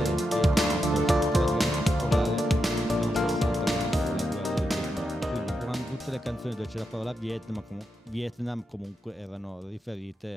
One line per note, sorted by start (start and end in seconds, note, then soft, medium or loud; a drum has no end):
0.00 0.17 D2 loud
0.00 3.89 D3 medium
0.00 2.10 F3 medium
0.00 3.89 A3 medium
0.00 0.20 F4 medium
0.00 3.89 F4 medium
0.00 0.21 A4 medium
0.00 0.21 D5 medium
0.06 closed hi-hat medium
0.18 closed hi-hat medium
0.31 0.50 F4 medium
0.31 0.50 A4 medium
0.31 0.51 D5 loud
0.31 closed hi-hat medium
0.44 0.53 D2 loud
0.44 kick loud
0.44 closed hi-hat soft
0.57 0.76 D2 loud
0.57 0.76 F4 medium
0.57 0.76 A4 medium
0.57 0.77 D5 loud
0.57 snare loud
0.57 closed hi-hat loud
0.57 tambourine medium
0.70 closed hi-hat medium
0.82 1.02 D2 medium
0.82 1.05 F3 loud
0.82 1.05 D4 medium
0.82 1.02 F4 medium
0.82 1.05 A4 loud
0.82 1.02 A4 medium
0.82 1.03 D5 medium
0.82 closed hi-hat medium
0.96 closed hi-hat soft
1.08 1.27 D2 loud
1.08 1.28 F4 loud
1.08 1.28 A4 loud
1.08 1.28 D5 loud
1.08 kick medium
1.08 closed hi-hat medium
1.22 closed hi-hat medium
1.34 1.53 D2 loud
1.34 1.54 F4 loud
1.34 1.54 A4 medium
1.34 1.54 C5 loud
1.34 kick medium
1.34 closed hi-hat medium
1.48 closed hi-hat medium
1.61 1.79 D2 medium
1.61 snare loud
1.61 closed hi-hat medium
1.61 tambourine medium
1.73 1.86 A4 medium
1.73 1.86 D5 medium
1.73 closed hi-hat medium
1.86 2.12 D2 medium
1.86 1.99 C5 medium
1.86 1.98 F5 medium
1.86 kick loud
1.86 closed hi-hat medium
1.99 2.11 A4 medium
1.99 2.11 D5 medium
1.99 closed hi-hat medium
2.11 2.31 A#1 loud
2.11 2.31 A#3 loud
2.11 10.34 A#3 medium
2.11 2.31 D4 loud
2.11 2.31 F4 medium
2.11 2.31 A4 medium
2.11 2.31 D5 loud
2.11 kick loud
2.11 closed hi-hat medium
2.25 closed hi-hat medium
2.37 2.57 A#3 medium
2.37 2.57 D4 medium
2.37 2.57 F4 medium
2.37 2.57 A4 medium
2.37 2.57 D5 medium
2.37 closed hi-hat medium
2.51 2.60 A#1 medium
2.51 kick loud
2.51 closed hi-hat medium
2.63 2.83 A#1 loud
2.63 2.83 A#3 medium
2.63 2.83 D4 medium
2.63 2.83 F4 medium
2.63 2.83 A4 medium
2.63 2.83 D5 loud
2.63 snare loud
2.63 closed hi-hat loud
2.63 tambourine medium
2.77 closed hi-hat medium
2.89 3.08 A#1 loud
2.89 3.08 A#3 medium
2.89 3.09 D4 medium
2.89 3.09 F4 medium
2.89 3.09 A4 medium
2.89 3.09 D5 loud
2.89 closed hi-hat medium
3.03 closed hi-hat medium
3.15 3.34 A#1 loud
3.15 3.34 A#3 loud
3.15 3.35 D4 loud
3.15 3.35 F4 loud
3.15 3.35 A4 loud
3.15 3.35 F5 loud
3.15 closed hi-hat medium
3.29 closed hi-hat medium
3.41 3.60 A#1 loud
3.41 3.60 A#3 medium
3.41 3.60 D4 medium
3.41 3.60 F4 medium
3.41 3.61 A4 medium
3.41 3.61 D5 loud
3.41 kick loud
3.41 closed hi-hat medium
3.54 closed hi-hat medium
3.66 3.86 A#1 loud
3.66 3.86 A#3 medium
3.66 3.86 D4 medium
3.66 3.86 F4 medium
3.66 3.86 A4 medium
3.66 3.86 D5 loud
3.66 snare loud
3.66 closed hi-hat loud
3.66 tambourine medium
3.81 closed hi-hat medium
3.92 4.30 D#2 loud
3.92 6.24 C3 medium
3.92 6.24 G3 medium
3.92 4.34 C4 medium
3.92 4.34 D#4 medium
3.92 6.24 D#4 medium
3.92 4.34 G4 medium
3.92 4.34 A#4 medium
3.92 4.35 D#5 loud
3.92 kick loud
3.92 open hi-hat medium
4.07 closed hi-hat medium
4.19 closed hi-hat medium
4.32 closed hi-hat medium
4.44 4.64 C4 medium
4.44 4.64 D#4 medium
4.44 4.64 G4 medium
4.44 4.64 A#4 medium
4.44 4.64 D#5 loud
4.44 closed hi-hat medium
4.57 4.67 D#2 loud
4.57 kick loud
4.57 closed hi-hat medium
4.70 4.89 D#2 medium
4.70 4.90 C4 medium
4.70 4.90 D#4 medium
4.70 4.90 G4 medium
4.70 4.90 A#4 medium
4.70 4.90 D#5 loud
4.70 snare loud
4.70 closed hi-hat loud
4.70 tambourine medium
4.84 closed hi-hat medium
4.96 5.15 D#2 loud
4.96 5.15 C4 medium
4.96 5.15 D#4 medium
4.96 5.16 G4 medium
4.96 5.16 A#4 medium
4.96 5.16 D5 loud
4.96 closed hi-hat medium
5.10 closed hi-hat soft
5.22 5.41 D#2 loud
5.22 5.41 C4 loud
5.22 5.41 D#4 loud
5.22 5.41 G4 loud
5.22 5.42 A#4 loud
5.22 5.42 D#5 loud
5.22 kick medium
5.22 closed hi-hat medium
5.36 closed hi-hat medium
5.47 5.67 D#2 medium
5.47 5.67 C4 loud
5.47 5.67 D#4 medium
5.47 5.67 G4 medium
5.47 5.68 A#4 medium
5.47 5.68 F5 loud
5.47 kick loud
5.47 closed hi-hat medium
5.61 closed hi-hat medium
5.74 5.93 D#2 medium
5.74 5.99 F5 medium
5.74 5.99 A#5 medium
5.74 snare loud
5.74 closed hi-hat medium
5.74 tambourine medium
5.88 closed hi-hat medium
6.00 6.19 D#2 loud
6.00 6.13 D5 medium
6.00 6.13 G5 medium
6.00 open hi-hat medium
6.13 6.38 A#4 medium
6.13 6.38 D#5 medium
6.13 closed hi-hat medium
6.25 6.45 A#1 loud
6.25 8.05 D3 medium
6.25 6.45 A#3 loud
6.25 6.45 D4 loud
6.25 6.45 F4 loud
6.25 10.34 F4 medium
6.25 6.45 A4 medium
6.25 10.34 A4 medium
6.25 6.45 D5 loud
6.25 kick loud
6.25 closed hi-hat medium
6.39 closed hi-hat medium
6.51 6.71 A#3 medium
6.51 6.71 D4 medium
6.51 6.71 F4 medium
6.51 6.71 A4 medium
6.51 6.71 D5 loud
6.51 closed hi-hat medium
6.65 6.74 A#1 medium
6.65 kick loud
6.65 closed hi-hat medium
6.77 6.96 A#1 loud
6.77 6.96 A#3 medium
6.77 6.96 D4 medium
6.77 6.97 F4 medium
6.77 6.97 A4 medium
6.77 6.97 D5 loud
6.77 snare loud
6.77 closed hi-hat loud
6.77 tambourine medium
6.91 closed hi-hat medium
7.02 7.22 A#1 medium
7.02 7.22 A#3 medium
7.02 7.22 D4 medium
7.02 7.22 F4 medium
7.02 7.23 A4 medium
7.02 7.23 C5 loud
7.02 closed hi-hat medium
7.16 closed hi-hat medium
7.29 7.48 A#1 loud
7.29 7.48 A#3 loud
7.29 7.48 D4 loud
7.29 7.48 F4 loud
7.29 7.49 A4 loud
7.29 7.49 D5 loud
7.29 closed hi-hat medium
7.43 closed hi-hat medium
7.55 7.74 A#1 loud
7.55 7.74 A#3 loud
7.55 7.74 D4 medium
7.55 7.74 F4 medium
7.55 7.75 A4 medium
7.55 7.75 D5 loud
7.55 kick loud
7.55 closed hi-hat medium
7.68 closed hi-hat medium
7.80 8.00 A#1 medium
7.80 8.00 A#3 medium
7.80 8.00 D4 medium
7.80 8.00 F4 medium
7.80 8.00 A4 medium
7.80 8.01 D5 loud
7.80 snare loud
7.80 closed hi-hat medium
7.80 tambourine medium
7.94 closed hi-hat medium
8.06 8.44 A#1 loud
8.06 10.34 D3 medium
8.06 8.48 A#3 medium
8.06 8.48 D4 medium
8.06 8.48 F4 medium
8.06 8.48 A4 medium
8.06 8.49 D5 loud
8.06 kick loud
8.06 open hi-hat medium
8.20 closed hi-hat medium
8.33 closed hi-hat medium
8.46 closed hi-hat medium
8.58 8.78 A#3 medium
8.58 8.78 D4 medium
8.58 8.78 F4 medium
8.58 8.78 A4 medium
8.58 8.78 F5 loud
8.58 closed hi-hat medium
8.71 8.81 A#1 loud
8.71 kick loud
8.71 closed hi-hat soft
8.84 9.03 A#1 loud
8.84 9.03 A#3 medium
8.84 9.04 D4 medium
8.84 9.04 F4 medium
8.84 9.04 A4 medium
8.84 9.04 D5 medium
8.84 snare loud
8.84 closed hi-hat loud
8.84 tambourine medium
8.98 closed hi-hat medium
9.10 9.29 A#1 loud
9.10 9.33 F3 medium
9.10 9.29 A#3 medium
9.10 9.30 D4 medium
9.10 9.32 D4 medium
9.10 9.30 F4 medium
9.10 9.32 A4 loud
9.10 9.30 A4 medium
9.10 9.30 D5 medium
9.10 closed hi-hat medium
9.23 closed hi-hat soft
9.36 9.55 A#1 loud
9.36 9.55 A#3 loud
9.36 9.55 D4 loud
9.36 9.55 F4 loud
9.36 9.56 A4 loud
9.36 9.56 D5 loud
9.36 kick medium
9.36 closed hi-hat medium
9.49 closed hi-hat medium
9.62 9.81 A#1 medium
9.62 9.81 A#3 medium
9.62 9.81 D4 medium
9.62 9.82 F4 medium
9.62 9.82 A4 medium
9.62 9.82 D5 loud
9.62 kick medium
9.62 closed hi-hat medium
9.75 closed hi-hat medium
9.88 10.07 A#1 medium
9.88 10.01 F5 medium
9.88 10.00 A#5 medium
9.88 closed hi-hat medium
9.88 high tom medium
10.01 10.14 A5 medium
10.01 10.13 D6 medium
10.01 closed hi-hat medium
10.14 10.33 A#1 medium
10.14 10.27 G5 medium
10.14 10.26 C6 medium
10.14 closed hi-hat medium
10.14 mid tom loud
10.27 10.34 F5 medium
10.27 10.34 A#5 medium
10.27 closed hi-hat medium
10.27 floor tom medium